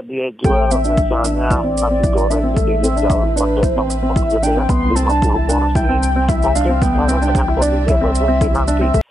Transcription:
0.44 4.67 A1 medium
0.44 0.61 A3 medium
0.44 4.70 A3 medium
0.44 0.73 G5 loud
0.44 kick medium
0.44 shaker soft
0.71 0.80 C4 medium
0.71 5.60 E4 medium
0.71 1.53 E5 loud
0.71 shaker medium
0.84 1.01 D4 medium
0.84 shaker soft
0.97 kick medium
0.97 shaker soft
1.11 1.19 E4 medium
1.24 1.41 D4 medium
1.24 shaker medium
1.51 1.59 E4 medium
1.51 1.77 D5 medium
1.51 kick medium
1.51 shaker soft
1.62 1.81 C4 medium
1.62 6.23 B4 medium
1.77 2.32 D5 medium
1.77 shaker soft
1.91 1.99 C4 medium
2.04 2.20 E4 medium
2.04 kick medium
2.04 shaker soft
2.18 shaker soft
2.30 2.39 D4 medium
2.30 5.76 C5 medium
2.30 2.56 E5 medium
2.30 shaker soft
2.43 2.52 C4 medium
2.57 2.73 A3 medium
2.57 3.39 E5 loud
2.57 kick medium
2.57 shaker soft
2.83 2.92 C4 medium
2.83 shaker medium
2.96 3.13 D4 medium
2.96 shaker soft
3.10 kick medium
3.10 shaker soft
3.23 3.31 E4 medium
3.36 3.53 D4 medium
3.36 3.65 B4 medium
3.36 shaker medium
3.63 3.71 E4 medium
3.63 3.91 C5 medium
3.63 kick medium
3.63 shaker soft
3.76 3.93 C4 medium
3.90 4.45 E5 loud
3.90 shaker medium
4.03 4.11 C4 medium
4.16 4.33 E4 medium
4.16 kick medium
4.16 shaker soft
4.30 shaker soft
4.43 4.51 D4 medium
4.43 4.71 G5 medium
4.43 shaker medium
4.56 4.65 C4 medium
4.69 8.91 C2 medium
4.69 4.86 B3 medium
4.69 9.01 C4 medium
4.69 4.97 C6 loud
4.69 kick medium
4.69 shaker soft
4.87 9.01 G4 medium
4.95 5.04 C4 medium
4.95 5.75 A5 loud
4.95 shaker medium
5.09 5.26 D4 medium
5.09 shaker soft
5.22 kick medium
5.22 shaker soft
5.36 5.44 E4 medium
5.36 9.01 D5 medium
5.49 5.66 D4 medium
5.49 shaker medium
5.75 5.84 E4 medium
5.75 6.30 G5 loud
5.75 kick medium
5.75 shaker soft
5.89 6.06 C4 medium
6.03 shaker medium
6.16 6.24 C4 medium
6.21 9.01 E5 medium
6.28 6.45 E4 medium
6.28 6.57 E5 medium
6.28 kick medium
6.28 shaker soft
6.42 shaker soft
6.55 6.64 D4 medium
6.55 6.83 F5 medium
6.55 shaker medium
6.69 6.77 C4 medium
6.82 6.99 B3 medium
6.82 7.61 G5 loud
6.82 kick loud
6.82 shaker soft
7.08 7.17 C4 medium
7.08 shaker medium
7.22 7.38 D4 medium
7.22 shaker soft
7.35 kick medium
7.35 shaker soft
7.48 7.57 E4 medium
7.61 7.78 D4 medium
7.61 7.90 D5 medium
7.61 shaker medium
7.88 7.96 E4 medium
7.88 8.67 E5 medium
7.88 kick medium
7.88 shaker soft
8.01 8.18 C4 medium
8.15 shaker medium
8.28 8.36 C4 medium
8.41 8.58 E4 medium
8.41 kick medium
8.41 shaker soft
8.55 shaker soft
8.68 8.76 D4 medium
8.68 9.01 E5 medium
8.68 shaker medium
8.81 8.89 C4 medium
8.94 9.01 A1 medium
8.94 9.01 A3 medium
8.94 kick medium
8.94 shaker soft

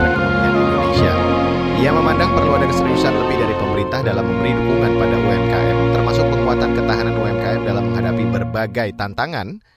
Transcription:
0.00 0.14 D#2 soft
0.00 0.15 D#2 soft
0.00 0.18 D#3 soft
0.00 0.12 A3 soft
0.00 0.18 A3 soft
0.00 0.15 C4 soft
0.00 0.17 C4 soft
0.00 0.13 F4 soft
0.00 0.66 F4 soft
0.00 2.87 F4 soft
0.00 0.11 A4 soft
0.00 0.17 A4 soft
0.00 0.17 C5 soft
0.00 0.17 F#5 medium
0.13 0.94 C#2 medium
0.13 0.95 C#2 medium
0.13 0.99 C#3 soft
0.13 0.95 A#3 soft
0.13 2.87 C#4 soft
0.13 0.95 F4 soft
0.13 2.87 A#4 soft
0.13 0.57 F5 medium
0.40 1.23 C#4 soft
0.56 0.80 D#5 medium
0.68 1.53 F4 soft
0.68 1.84 A#4 soft
0.78 0.98 C#5 soft
0.95 3.71 F1 soft
0.95 2.30 F2 soft
0.95 3.71 F2 soft
0.95 2.85 F3 soft
0.95 1.84 A#3 soft
0.95 1.84 F4 soft
0.95 1.53 D#5 medium
1.24 2.90 C#4 soft
1.54 4.22 F4 soft
1.85 2.85 A#3 soft
1.85 2.85 F4 soft
1.85 2.90 A#4 soft
1.85 2.89 C#5 medium
2.18 2.91 C#5 soft
2.51 4.36 F5 soft
2.86 6.76 F3 soft
2.86 3.52 A3 soft
2.86 3.71 D#4 soft
2.86 3.52 F#4 soft
2.86 3.70 F#4 soft
2.86 3.70 A4 soft
2.86 4.02 C5 soft
3.24 4.07 D#4 soft
3.63 4.07 F#4 soft
3.63 4.07 A4 soft
4.02 8.31 A#1 soft
4.02 8.65 A#2 soft
4.02 8.31 A#2 soft
4.02 8.30 C#4 soft
4.02 8.31 C#4 soft
4.02 8.31 F4 soft
4.02 8.32 F4 soft
4.02 8.31 A#4 soft
4.02 8.31 C#5 soft
4.09 8.72 A#3 soft
4.16 8.79 C#4 soft
4.23 8.86 F4 soft
4.30 8.93 A#4 soft
4.37 9.00 F5 soft

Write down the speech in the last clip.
perekonomian Indonesia. Ia memandang perlu ada keseriusan lebih dari pemerintah dalam memberi dukungan pada UMKM, termasuk penguatan ketahanan UMKM dalam menghadapi berbagai tantangan